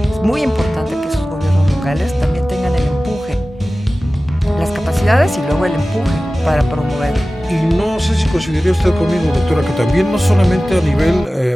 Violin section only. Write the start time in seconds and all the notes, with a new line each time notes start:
4.42 E4 E5
6.60 F#4 F#5
7.41 A4 A5
8.51 G#4 G#5
10.99 E4 E5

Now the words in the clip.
Es muy importante que esos gobiernos locales también tengan el empuje las capacidades y luego el empuje para promover. Y no sé si consideraría usted conmigo, doctora, que también no solamente a nivel eh,